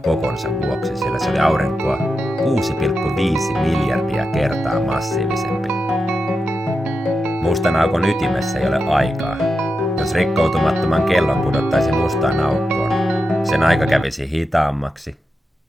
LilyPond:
<<
  \new Staff \with { instrumentName = "Marimba" } { \time 6/4 \key a \mixolydian \tempo 4 = 154 cis''8 r8 g'8 r8 b'8 r8 fis''8 r8 cis''8 r8 e''8 r8 | cis''8 r8 g'8 r8 b'8 r8 fis''8 r8 cis''8 r8 e''8 r8 | cis''8 r8 g'8 r8 b'8 r8 fis''8 r8 cis''8 r8 e''8 r8 | cis''8 r8 g'8 r8 b'8 r8 fis''8 r8 cis''8 r8 e''8 r8 |
e''8 r8 g'8 r8 cis''8 r8 g''8 r8 e''8 r8 fis''8 r8 | e''8 r8 g'8 r8 cis''8 r8 g''8 r8 e''8 r8 fis''8 r8 | }
  \new Staff \with { instrumentName = "Clean electric guitar" } { \time 6/4 \key a \mixolydian r8 a'8 r8 fis'8 r8 b'8 r8 fis'8 r8 a'8 r8 cis'8 | r8 a'8 r8 fis'8 r8 b'8 r8 fis'8 r8 a'8 r8 cis'8 | r8 a'8 r8 fis'8 r8 b'8 r8 fis'8 r8 a'8 r8 cis'8 | r8 a'8 r8 fis'8 r8 b'8 r8 fis'8 r8 a'8 r8 cis'8 |
r8 b'8 r8 fis'8 r8 cis''8 r8 fis'8 r8 b'8 r8 cis'8 | r8 b'8 r8 fis'8 r8 cis''8 r8 fis'8 r8 b'8 r8 cis'8 | }
  \new Staff \with { instrumentName = "Alto flute" } { \time 6/4 \key a \mixolydian g'8 g'8 g'8 g'8 g'8 g'8 g'8 g'8 g'8 g'8 g'8 g'8 | g'8 g'8 g'8 g'8 g'8 g'8 g'8 g'8 g'8 g'8 g'8 r8 | r1. | r1. |
g'8 g'8 g'8 g'8 g'8 g'8 g'8 g'8 g'8 g'8 g'8 g'8 | g'8 g'8 g'8 g'8 g'8 g'8 g'8 g'8 g'8 g'8 g'8 r8 | }
  \new Staff \with { instrumentName = "Grand piano" } { \clef bass \time 6/4 \key a \mixolydian e8 r8 fis8 r8 g8 r8 fis8 r8 g8 r8 cis8 r8 | e8 r8 fis8 r8 g8 r8 fis8 r8 g8 r8 cis8 r8 | e8 r8 fis8 r8 g8 r8 fis8 r8 g8 r8 cis8 r8 | e8 r8 fis8 r8 g8 r8 fis8 r8 g8 r8 cis8 r8 |
e8 r8 fis8 r8 g8 r8 fis8 r8 g8 r8 cis8 r8 | e8 r8 fis8 r8 g8 r8 fis8 r8 g8 r8 cis8 r8 | }
  \new Staff \with { instrumentName = "Bass clarinet" } { \clef bass \time 6/4 \key a \mixolydian a,1.~ | a,1.~ | a,1.~ | a,1. |
a,1.~ | a,1. | }
>>